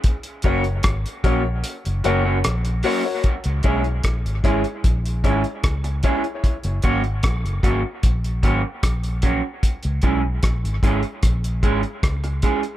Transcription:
<<
  \new Staff \with { instrumentName = "Upright piano" } { \time 4/4 \key cis \dorian \tempo 4 = 75 r8 <fis' ais' cis''>16 r8. <fis' ais' cis''>16 r8. <fis' ais' cis''>16 r8. <fis' ais' cis''>16 <fis' ais' cis''>16 | r8 <e' gis' cis''>16 r8. <e' gis' cis''>16 r8. <e' gis' cis''>16 r8. <e' gis' cis''>16 r16 | r1 | r1 | }
  \new Staff \with { instrumentName = "Clean electric guitar" } { \time 4/4 \key cis \dorian r8 <fis ais cis' fis'>16 r8. <fis ais cis' fis'>16 r8. <fis ais cis' fis'>16 <fis ais cis' fis'>16 r8 <fis ais cis' fis'>16 r16 | r8 <gis cis' e' gis'>16 r8. <gis cis' e' gis'>16 r8. <gis cis' e' gis'>16 r8. <gis cis' e' gis'>16 r16 | r8 <fis ais cis' fis'>16 r8. <fis ais cis' fis'>16 r8. <fis ais cis' fis'>16 r8. <fis ais cis' fis'>16 r16 | r8 <gis cis' e' gis'>16 r8. <gis cis' e' gis'>16 r8. <gis cis' e' gis'>16 r8. <gis cis' e' gis'>16 r16 | }
  \new Staff \with { instrumentName = "Fingered electric bass" } { \clef bass \time 4/4 \key cis \dorian r8 fis,,8 gis,,16 r16 ais,,8 r16 fis,,16 fis,,8 ais,,8 r8 | r16 cis,16 b,,8 ais,,16 gis,,16 gis,,16 r16 ais,,8 gis,,16 r16 cis,8 r8 | r16 fis,,16 gis,,8 ais,,16 fis,,16 gis,,16 r16 ais,,8 gis,,16 r16 ais,,8. r16 | r16 cis,16 b,,8 ais,,16 gis,,16 gis,,16 r16 ais,,8 gis,,16 r16 cis,8 r8 | }
  \new DrumStaff \with { instrumentName = "Drums" } \drummode { \time 4/4 <hh bd>16 hh16 <hh bd>16 hh16 <hh bd ss>16 hh16 <hh bd>8 hh16 hh16 hh8 <hh ss>16 hh16 hho8 | <hh bd>16 hh16 <hh bd>16 hh16 <hh bd ss>16 hh16 <hh bd>16 hh16 <hh bd>16 hh16 <hh bd>16 hh16 <hh bd ss>16 hh16 <hh bd>16 hh16 | <hh bd>16 hh16 <hh bd>16 hh16 <hh bd ss>16 hh16 <hh bd>8 <hh bd>16 hh16 <hh bd>8 <hh bd ss>16 hh16 <hh bd>8 | <hh bd>16 hh16 <hh bd>8 <hh bd ss>16 hh16 <hh bd>16 hh16 <hh bd ss>16 hh16 <hh bd>16 hh16 <hh bd ss>16 hh16 <hh bd>16 hh16 | }
>>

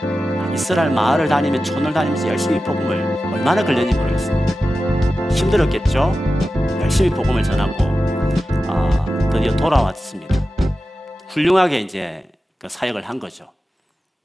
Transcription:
<<
  \new Staff \with { instrumentName = "String section" } { \time 7/8 \key c \dorian \tempo 4 = 108 <g c'' e'' a''>2.~ <g c'' e'' a''>8~ | <g c'' e'' a''>2.~ <g c'' e'' a''>8~ | <g c'' e'' a''>2.~ <g c'' e'' a''>8~ | <g c'' e'' a''>2.~ <g c'' e'' a''>8~ |
<g c'' e'' a''>2.~ <g c'' e'' a''>8~ | <g c'' e'' a''>2.~ <g c'' e'' a''>8 | }
  \new Staff \with { instrumentName = "Tonewheel organ" } { \time 7/8 \key c \dorian r2. r8 | r2 r8 g''8 d''8 | r2. r8 | r2 r8 e''16 g''16 a''8 |
r2. r8 | <f g c'>8 r8 <f g c'>8 <f g c'>8 r4. | }
  \new Staff \with { instrumentName = "Tonewheel organ" } { \time 7/8 \key c \dorian <g, f a c' d'>4 r16 <g, f a c' e'>8. r16 <g, f a c' e'>4 r16 | <g, f a c' f'>4 r16 <g, f a c' e'>8. r16 <g, f a c' f'>4 r16 | <g, f a c' e'>4 r16 <g, f a c' f'>8. r16 <g, f a c' f'>4 r16 | <g, f a c' d'>4 r16 <g, f a c' e'>8. r16 <g, f a c' e'>4 r16 |
<g, f a c' e'>4 r16 <g, f a c' e'>8. r16 <g, f a c' e'>4 r16 | r2. r8 | }
  \new Staff \with { instrumentName = "Fretless electric bass" } { \clef bass \time 7/8 \key c \dorian r2. r8 | r2. r8 | g,,8 r16 g,,16 r16 g,,16 r16 g,,8 r16 g,,8 g,,16 r16 | g,,8 r16 g,,16 r16 g,,16 r16 g,,8 r16 g,,8 g,,16 r16 |
g,,8 r16 g,,16 r16 g,,16 r16 g,,8 r16 g,,8 g,,16 r16 | g,,16 r8. g,,16 r16 g,,16 r4. r16 | }
  \new DrumStaff \with { instrumentName = "Drums" } \drummode { \time 7/8 r4 r4 r4. | r4 r4 r4. | <hh bd>8 <hh sn>8 <hh sn>8 hh8 <hh bd>8 <hh sn>8 <hh sn>8 | <hh bd>8 hh8 <hh sn>8 <hh sn>8 <hh bd>8 <hh sn>8 hh8 |
<hh bd>8 hh8 <hh sn>8 hh8 <hh bd sn>8 hh8 <hh sn>8 | <bd sn>4 <bd sn>8 <bd sn>8 r4. | }
>>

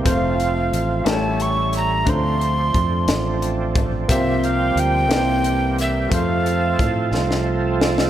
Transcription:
<<
  \new Staff \with { instrumentName = "Recorder" } { \time 6/8 \key f \major \tempo 4. = 59 f''4. a''8 cis'''8 bes''8 | c'''2 r4 | e''8 f''8 g''4. e''8 | f''2 r4 | }
  \new Staff \with { instrumentName = "Grand piano" } { \time 6/8 \key f \major <a c' f' c''>4. <a e' g' bes' cis''>4. | <a d' f' c''>2. | <bes f' g' c''>4. <bes e' g' b' c''>4. | <a c' f' c''>2. | }
  \new Staff \with { instrumentName = "Grand piano" } { \clef bass \time 6/8 \key f \major r4. a,4. | d4. r4. | c4. c4. | r2. | }
  \new Staff \with { instrumentName = "Tonewheel organ" } { \time 6/8 \key f \major <c' f'>4. <cis' e'>4. | <c' d'>2. | <bes g'>2. | <f' a'>2. | }
  \new Staff \with { instrumentName = "Tonewheel organ" } { \clef bass \time 6/8 \key f \major << { a4. a4.~ | a2. | g4. g4. | a2. | } \\ { f4. g4. | f2.~ | f4. e4. | f2. | } >> }
  \new Staff \with { instrumentName = "Fingered electric bass" } { \clef bass \time 6/8 \key f \major f,,4 a,,8 a,,4. | d,4 f,8 a,,4. | c,4 d,8 c,4. | f,4 a,8 c,4. | }
  \new DrumStaff \with { instrumentName = "Drums" } \drummode { \time 6/8 <hh bd>8 hh8 hh8 <hh sn>8 hh8 hh8 | <hh bd>8 hh8 <hh bd>8 <hh sn>8 hh8 <hh bd>8 | <hh bd>8 hh8 hh8 <hh sn>8 hh8 hh8 | <hh bd>8 hh8 <hh bd>8 sn16 sn8. sn16 sn16 | }
>>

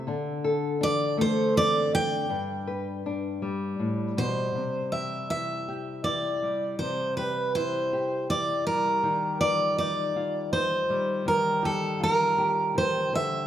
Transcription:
<<
  \new Staff \with { instrumentName = "Steel-string acoustic guitar" } { \time 3/4 \key c \lydian \tempo 4 = 80 r4 d''8 c''8 d''8 g''8~ | g''2~ g''8 c''8~ | c''8 e''8 e''4 d''4 | c''8 b'8 c''4 d''8 bes'8~ |
bes'8 d''8 d''4 c''4 | bes'8 a'8 bes'4 c''8 e''8 | }
  \new Staff \with { instrumentName = "Nylon-string guitar" } { \time 3/4 \key c \lydian << { d'8 a'8 d'8 a'8 c'8 d'8 | d'8 b'8 d'2~ | d'8 g'8 e'8 g'8 e'4 | r8 g'8 e'8 g'8 e'4 |
r8 f'8 ees'8 f'8 ees'4 | r8 g'8 f'8 g'4. | } \\ { d4. a4. | g,4. g8 a,8 b,8 | c2~ c8 g8 | c2~ c8 g8 |
ees2~ ees8 g8 | ees2 ees8 d8 | } >> }
>>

